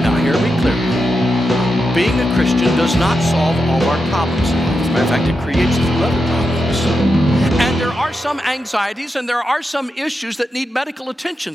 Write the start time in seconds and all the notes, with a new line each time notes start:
Already playing: E2 B2 E3
0.05 B1, kick
0.33 A1, snare, crash
0.62 B1 B2 F#3 B3, kick
0.91 B1, crash
1.21 B1
1.49 B1 B2 F#3 B3, snare, crash
1.79 B1
2.07 B1, kick, crash
2.36 B1, kick
2.65 D#2, snare, crash
2.93 E1 E2 B2, kick, crash
2.98 E3
3.23 E1, crash
3.53 E1
3.80 E1 E2 B2, snare, crash
3.85 E3
4.10 E1
4.38 E1, kick, crash
4.67 B1, kick
4.96 A1, snare, crash
5.25 E1, kick
5.53 E1 E2 B2 E3, kick, crash
5.83 kick, crash
5.98 crash
6.12 kick, crash
6.27 crash
6.41 kick, crash
6.56 crash
6.70 kick, crash
6.85 snare
7.00 high tom
7.14 mid tom
7.28 mid tom
7.42 floor tom
7.49 E1 E2 B2, kick, snare, crash
7.53 E3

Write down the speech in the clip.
Now, hear me clearly. Being a Christian does not solve all of our problems in life. As a matter of fact, it creates a few other problems. And there are some anxieties and there are some issues that need medical attention.